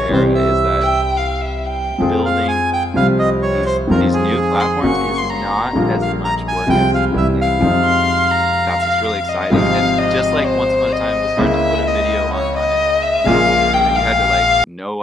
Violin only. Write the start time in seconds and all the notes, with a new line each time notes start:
0.81 G5
1.17 F5
1.41 E5
1.66 G5
4.60 C6
4.83 C#6
5.18 C6
5.30 A#5
7.84 C6
8.32 A#5
8.80 F5
9.29 D#5
9.53 F5
9.98 D#5
10.45 C5
10.92 D#5
11.39 E5
11.87 D#5
12.34 C#5
12.57 D#5
13.02 E5
13.25 F5
13.73 G5
13.96 F5